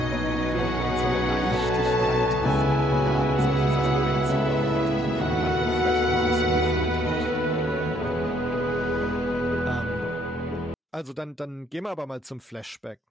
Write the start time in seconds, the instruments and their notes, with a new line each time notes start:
Already playing: felt piano B1 B2, double bass section B1, harp B2 C#4 D#4 B4, cello section B2, violin section C#4 D#4 D#5, french horn section D#4, clarinet B4, oboe C#5, flute D#5
0.11 felt piano B3 D#4 C#5
0.58 felt piano B1 B2, french horn section F#4, viola section G#4, violin section F#5, flute F#5
1.04 felt piano B3 D#4 C#5
1.51 felt piano B1 B2, viola section F#4, french horn section A4, flute A5, violin section A5
1.99 felt piano B3 D#4 C#5, viola section D#4
2.29 harp C#3
2.33 harp C#4
2.37 harp E4
2.42 felt piano C#2 C#3, double bass section C#2, timpani C#3, violin section B3 E4 G#5, viola section E4, harp B4, oboe E5, flute G#5
2.46 cello section C#2, french horn section G#4
2.92 felt piano B3 E4 C#5, viola section F#4
3.37 felt piano C#2 C#3, french horn section F#4, viola section G#4, violin section F#5, flute F#5
3.83 felt piano B3 E4 C#5
4.28 felt piano C#2 C#3, french horn section E4, viola section A4, flute E5, violin section E5
4.74 felt piano B3 E4 C#5, viola section G#4
5.03 harp D#3
5.07 harp A3
5.12 harp F#4
5.16 felt piano D#2, violin section A3 B3, harp B4, oboe B4, flute F#5
5.20 cello section D#2, double bass section D#2, felt piano D#3, french horn section F#4, viola section F#4, clarinet A4, violin section F#5
5.67 felt piano B3 F#4 A4, viola section B4
6.13 felt piano D#2 D#3
6.59 felt piano B3 F#4 A4
7.04 felt piano D#2 D#3, french horn section D#4, clarinet A4, oboe B4, flute D#5, violin section D#5
7.29 french horn section B3, violin section B4, flute B4
7.52 felt piano B3 F#4 A4, french horn section C#4, flute C#5, violin section C#5
7.85 harp E3
7.90 harp G#3
7.94 harp E4
7.99 felt piano E1 E2, cello section E2, violin section G#3 B4, french horn section B3, clarinet G#4, viola section G#4, harp B4, flute B4
8.03 double bass section E1, oboe B4
8.52 felt piano B3 E4 G#4
9.01 felt piano E1 E2
9.52 felt piano B3 E4 G#4
10.02 felt piano E1 E2
10.51 felt piano B3 E4 G#4